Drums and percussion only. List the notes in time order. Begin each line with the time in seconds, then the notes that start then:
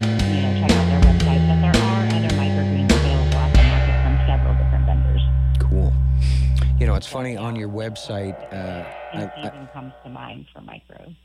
0.03 ride
0.19 kick, ride
0.69 kick, snare, hi-hat pedal, ride
1.02 kick, ride
1.20 kick, ride
1.74 kick, snare, hi-hat pedal, ride
2.10 ride
2.29 kick, ride
2.89 kick, snare, hi-hat pedal, ride
3.32 ride
3.54 kick, crash
3.99 cymbal swell